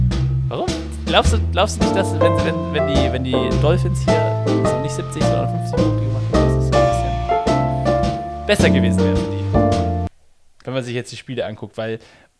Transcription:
Already playing: upright bass B1
0.11 upright bass C2, brush sweep, kick, snare
0.51 muted upright bass stroke
0.68 upright bass D2, kick, snare, hi-hat pedal
1.07 snare
1.25 upright bass E2, brush sweep, kick, snare
1.80 upright bass G2, grand piano A#3 D4 E4 A4, kick, snare, hi-hat pedal
2.21 grand piano E4 C5
2.38 upright bass F2, brush sweep, kick, snare
2.78 grand piano G4 E5
2.94 upright bass E2, grand piano F4 D5, kick, snare, hi-hat pedal
3.33 grand piano A3 C4 E4 G4 C5
3.51 upright bass C2, brush sweep, kick, snare
4.08 upright bass A1, grand piano A4 E5, kick, snare, hi-hat pedal
4.46 grand piano A3 C4 D#4 G4, snare
4.64 upright bass F1, grand piano A4 D#5, brush sweep, kick, snare
5.21 upright bass A#1, grand piano F4 D5, kick, snare, hi-hat pedal
5.73 upright bass A1, grand piano B4, brush sweep, kick, snare
5.78 grand piano D#4 C5
6.33 upright bass C2, grand piano A3 C4 D#4 G4 A4 D#5, kick, snare, hi-hat pedal
6.72 grand piano F4 D5, snare, ride
6.89 upright bass A#1, brush sweep
7.29 grand piano A4 F5, muted upright bass stroke
7.46 upright bass C2, grand piano A3 C4 D4 F4 A4 E5, kick, snare, hi-hat pedal
7.85 grand piano F4 D5, snare
8.03 upright bass D2, brush sweep, kick, snare
8.59 upright bass F#2, grand piano A3 C4 D4 E4, kick, snare, hi-hat pedal
8.98 grand piano D4 A#4, snare
9.15 upright bass G2, brush sweep, kick, snare
9.53 grand piano A3 A#3 D4 F4 D5, kick
9.72 upright bass F2, kick, snare, hi-hat pedal

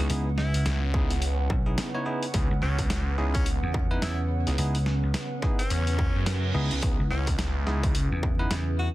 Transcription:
Already playing: analog synth pad C#3 B3 C#4, ambient pad C#4 B4 F#5
0.10 slap bass C#2, tine electric piano B3 D#4 E4 G#4, closed hi-hat
0.38 tenor saxophone E4, snare
0.54 slap bass C#2, closed hi-hat
0.66 detuned saw bass C#2, snare, closed hi-hat
0.94 tine electric piano B3 D#4 E4 G#4, kick
1.10 closed hi-hat
1.22 closed hi-hat
1.50 slap bass B1, kick
1.66 tine electric piano B3 D#4 E4 G#4
1.78 snare, closed hi-hat
1.94 tine electric piano B3 D#4 E4 C#5
2.06 tine electric piano B3 D#4 E4 G#4
2.23 closed hi-hat
2.34 detuned saw bass C#2, tine electric piano B3 D#4 E4 G#4, kick, closed hi-hat
2.50 slap bass C#2
2.62 detuned saw bass C#2, tenor saxophone C#4, snare
2.79 kick, closed hi-hat
2.90 snare, closed hi-hat
3.18 detuned saw bass C#2, tine electric piano B3 D#4 E4 G#4
3.34 tenor saxophone C#4, kick, closed hi-hat
3.46 closed hi-hat
3.63 slap bass E2
3.74 kick
3.91 tine electric piano B3 D#4 E4 B4
4.02 slap bass E2, tenor saxophone E4, snare, closed hi-hat
4.47 detuned saw bass C#2, tine electric piano B3 D#4 E4 G#4, closed hi-hat
4.58 slap bass C#2, tine electric piano B3 D#4 E4 G#4, closed hi-hat
4.75 closed hi-hat
4.86 snare
5.03 slap bass C#2
5.14 snare, closed hi-hat
5.42 tine electric piano B3 D#4 E4 G#4, kick, snare
5.59 tenor saxophone C#4, closed hi-hat
5.70 detuned saw bass E2, closed hi-hat, reverse cymbal
5.87 closed hi-hat
5.99 kick
6.15 detuned saw bass F#2
6.26 snare, closed hi-hat
6.54 slap bass C#2, tine electric piano B3 D#4 E4 G#4
6.71 detuned saw bass C#2, closed hi-hat
6.82 detuned saw bass C#2, tine electric piano B3 D#4 E4 G#4, analog synth pad E4, kick, closed hi-hat
6.99 slap bass C#2
7.11 detuned saw bass C#2, tenor saxophone C#4, snare
7.18 ambient pad E5
7.27 kick, closed hi-hat
7.39 snare, closed hi-hat
7.67 detuned saw bass C#2, tine electric piano B3 D#4 E4 G#4, snare
7.83 kick, closed hi-hat
7.95 closed hi-hat
8.11 slap bass E2
8.23 kick
8.39 tine electric piano B3 D#4 E4 B4
8.51 slap bass E2, snare, closed hi-hat
8.79 tenor saxophone F#4

